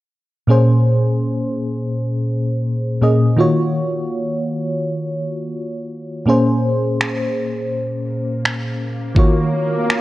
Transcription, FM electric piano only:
0.47 A#2 A#3 C#4 G#4 C5
3.01 A#2 A#3 C#4 G#4 D#5
3.37 D#3 A#3 F4 F#4 C#5
6.26 A#2 A#3 C#4 G#4 C5
9.15 D#3 A#3 F4 F#4 C#5

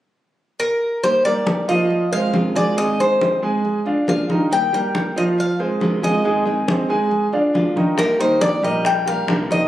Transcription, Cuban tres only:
0.60 A#4
1.03 C5
1.25 D5
1.69 D#5
2.13 F5
2.56 D5
2.78 D#5
3.00 C5
4.09 F5
4.53 G5
4.74 G5
5.18 D#5
5.40 F5
6.04 D#5
7.99 A#4
8.20 C5
8.41 D5
8.64 D#5
8.86 G5
9.07 F5
9.52 D#5

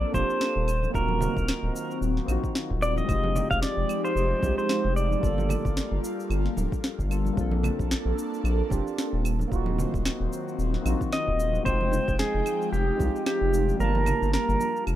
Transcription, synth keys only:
Already playing: A#3 C4 D4 F4 A4
0.12 A#3 C4 D4 F4 G4
0.90 A#3 C4 D#4
0.96 F4 F#4
2.24 A#3 C4 D#4
2.30 F4 F#4
3.05 G#3 C4 D#4
3.10 F4 G4
4.39 G#3 C4 D#4
4.44 F4 G4
5.19 G3 A#3 D4
5.25 F4 A4
7.08 G3 A#3 D4 F4 A4
7.33 A#3 C4 D4
7.39 F4 A4
8.69 A#3 C4 D4 F4 G4
9.48 A#3 C4 D#4
9.53 F4 F#4
10.82 A#3 C4 D#4
10.87 F4 F#4
11.62 G#3 C4 D#4
11.68 F4 G5
12.96 G#3 C4 D#4
13.02 F4 G4
13.77 G3 A#3 D4
13.82 F4 A5

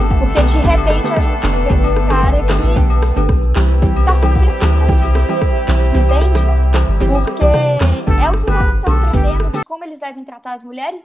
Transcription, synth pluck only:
Already playing: D3 A3
0.00 B3 G4
0.37 D3 A3 B3 G4
0.63 D3 A3 B3 G4
1.04 D3 A3 B3 G4
1.43 D3 A3 B3 G4
1.70 D3 A3 B3 G4
2.10 D3 A3 B3 G4
2.49 D3 A3 B3 G4
2.76 D3 A3 B3 G4
3.16 D3 A3 B3 G4
3.55 E3 G3 C4 G4
3.82 E3 G3 C4 G4
4.22 E3 G3 C4 G4
4.62 E3 G3 C4 G4
4.88 E3 G3 C4 G4
5.29 E3 G3 C4 G4
5.68 E3 G3 C4 G4
5.94 E3 G3 C4 G4
6.35 E3 G3 C4 G4
6.74 E3 G3 C4 G4
7.00 E3 G3 C4 G4
7.41 E3 G3 C4 G4
7.80 E3 G3 C4 G4
8.07 D3 A3 B3 G4
8.47 D3 A3 B3 G4
8.86 D3 A3 B3 G4
9.13 D3 A3 B3 G4
9.53 D3 A3 B3 G4

